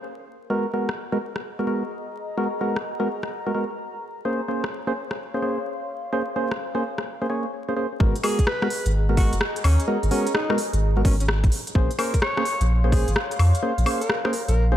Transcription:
Already playing: A#4 F5 C6
0.50 G#3 B3 F#4 G#4 A#4
0.73 G#3 B3 F#4 A#4
0.88 D#5 A#5, cross-stick
1.12 G#3 B3 F#4 A#4
1.36 cross-stick
1.59 G#3 B3 F#4 A#4
1.67 G#3 B3 F#4 A#4
2.37 G#3 B3 F#4 A#4
2.61 G#3 B3 F#4 A#4
2.76 cross-stick
3.00 G#3 B3 F#4 A#4
3.23 cross-stick
3.47 G#3 B3 F#4 A#4
3.55 G#3 B3 F#4 A#4
4.01 C#5
4.25 A#3 C#4 G#4 C5
4.36 F5
4.48 A#3 C#4 G#4 C5
4.64 cross-stick
4.77 C6
4.87 A#3 C#4 G#4 C5
5.11 cross-stick
5.34 A#3 C#4 G#4 C5
5.42 A#3 C#4 G#4 C5
6.13 A#3 C#4 G#4 C5
6.36 A#3 C#4 G#4 C5
6.51 cross-stick
6.75 A#3 C#4 G#4 C5
6.98 cross-stick
7.22 A#3 C#4 G#4 C5
7.30 A#3 C#4 G#4 C#5
7.68 A#3 C#4 G#4 C5
7.76 A#3 C#4 G#4 C5
8.00 G#1 G#3 B3 F#4 G#4 A#4, kick
8.16 closed hi-hat
8.22 G#3 B3 F#4 G#4 A#4 D#5, open hi-hat, high woodblock
8.28 A#5
8.39 kick, closed hi-hat
8.47 B4, cross-stick
8.62 G#3 B3 F#4 A#4, cross-stick
8.70 open hi-hat
8.86 G#1, closed hi-hat
9.09 G#3 B3 F#4 A#4
9.17 G#3 B3 F#4 A#4, kick, open hi-hat
9.33 F#1, closed hi-hat
9.41 cross-stick
9.56 closed hi-hat
9.64 D#2 C#4, open hi-hat, high woodblock
9.80 closed hi-hat
9.88 G#3 B3 F#4 A#4
10.03 G#1, closed hi-hat
10.11 G#3 B3 C#4 F#4 A#4, open hi-hat
10.27 closed hi-hat
10.35 D#4, cross-stick
10.50 G#3 B3 F#4 A#4, cross-stick
10.58 open hi-hat
10.73 G#1, closed hi-hat
10.97 G#3 B3 F#4 A#4
11.05 G#1 C#4, kick, open hi-hat
11.20 C#4, closed hi-hat
11.28 cross-stick
11.44 kick, closed hi-hat
11.52 C#5, open hi-hat
11.67 closed hi-hat
11.72 A#1 A#3 C#4 G#4 C5 F5, kick
11.83 C6
11.91 closed hi-hat
11.99 A#3 C#4 G#4 A#4 C5, open hi-hat, high woodblock
12.14 kick, closed hi-hat
12.22 C#5, cross-stick
12.37 A#3 C#4 G#4 C5, cross-stick
12.46 open hi-hat
12.61 A#1, closed hi-hat
12.84 A#3 C#4 G#4 C5
12.92 A#3 C#4 G#4 C5, kick, open hi-hat
13.08 G#1, closed hi-hat
13.16 cross-stick
13.31 closed hi-hat
13.39 F2, open hi-hat, high woodblock
13.55 closed hi-hat
13.63 A#3 C#4 G#4 C5
13.78 A#1, closed hi-hat
13.86 A#3 C#4 G#4 C5, open hi-hat, high woodblock
14.01 A#4, closed hi-hat
14.10 cross-stick
14.25 A#3 C#4 G#4 A#4 C5, cross-stick
14.33 A#4, open hi-hat
14.48 A#1 A#4, closed hi-hat
14.72 A#3 C#4 G#4 C5

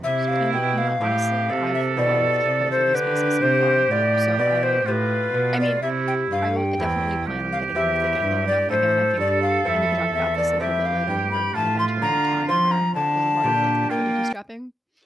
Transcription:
0.04 C3 E4 E5
0.28 F5
0.53 B2 G5
0.78 F5
1.01 A2 C4 E4 G4
1.49 C3 A4
1.74 E5
1.97 B2 C4 E4 G4 D5
2.45 C3
2.71 C5
2.94 D3 G4 B4
3.42 C3 C5
3.90 A2 F4 G4 D5
4.38 B2 D5
4.63 C5
4.86 A2 F4 G4 C5
4.91 B4
5.34 B2
5.60 D5
5.82 C3 E4 E5
6.08 G5
6.31 G2 F5
6.57 G5
6.79 E2 C4 E4 G4
7.27 C2 G4
7.52 F5
7.74 E2 C4 E4 G4 E5
8.22 G2
8.48 D5
8.69 A2 A4 C5
9.17 G2 D5
9.42 F5
9.65 F2 C4 E4 A4 E5
10.12 E2 E5
10.37 D5
10.60 F2 C4 E4 G4 A4 E5
10.86 F5
11.07 G2 G5
11.31 B5
11.55 A2 F4 A5
11.79 C6
12.02 D3 A#5
12.49 F3 C4 F4 C5 C6
12.71 A#5
12.95 D3 A5
13.44 A#2 D4 F4 G4
13.90 A#3 F4 G5

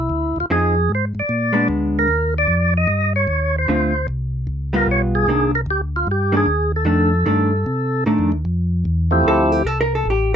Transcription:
0.00 E4
0.10 D2
0.36 D2
0.40 F4
0.50 F2 F3 C4 D#4 G#4
0.89 G#2
0.95 C5
1.15 G#2
1.19 D5
1.29 A#2
1.53 G#3 B3 D4
1.68 D2
1.99 A#4
2.08 D#2
2.38 D5
2.47 F2
2.77 D#5
2.87 G2
3.16 C#5
3.27 D#2
3.58 C5
3.68 D2 D3 A3 C4 F4
4.08 C2
4.47 C#2
4.73 G3 B3 F4 A#4
4.87 B1
4.91 C#5
5.15 G#4
5.27 C2 D#3 A#3 D4
5.55 A#4
5.66 D2
5.71 G4
5.96 F4
6.07 G2
6.11 G4
6.32 D#3 A#3 D4
6.37 G#4
6.46 D#2
6.76 A4
6.85 F2 D#3 A3 D4
7.26 G2 D#3 A3 D4
7.66 C3
8.06 A2 D#3 A3 D4
8.19 F2
8.32 D#2
8.45 F2
8.85 E2
9.11 F3 A3 C4 E4 G4
9.24 D2 A4
9.52 G4
9.65 C2 A4
9.81 A#4
9.95 A4
10.05 A1
10.10 G4

